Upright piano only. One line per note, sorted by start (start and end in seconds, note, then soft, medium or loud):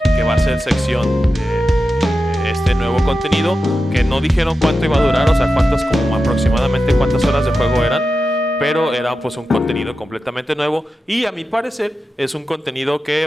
1.01 1.27 F#3 medium
1.01 1.28 G#3 soft
1.01 1.28 A#3 soft
1.01 1.29 C#4 soft
1.01 1.29 F4 medium
3.63 4.12 D#3 medium
3.63 3.69 G3 soft
3.63 4.13 A#3 medium
3.63 4.14 C4 medium
3.63 4.14 G4 medium
3.70 4.16 G3 medium
4.61 5.27 D#3 medium
4.61 5.27 G#3 medium
4.61 5.27 A#3 medium
4.61 5.28 F4 medium
4.61 5.28 C5 medium
5.91 6.00 C#3 medium
5.91 6.41 F#3 medium
5.91 6.41 A3 medium
5.91 6.42 C#4 medium
5.91 6.42 E4 medium
5.97 6.44 D4 medium
6.88 7.14 D3 medium
6.88 7.15 F#3 medium
6.88 7.15 A3 medium
6.88 7.15 C#4 medium
6.88 7.16 F#4 medium
9.50 9.76 D#2 medium
9.50 9.76 C#3 medium
9.50 9.76 F#3 medium
9.50 9.77 G#3 medium
9.50 9.77 A#3 medium
9.50 9.77 F4 loud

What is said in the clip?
que va a ser sección de, de este nuevo contenido, que no dijeron cuánto iba a durar, o sea, cuántas, como aproximadamente cuántas horas de juego eran, pero era pues un contenido completamente nuevo y a mi parecer es un contenido que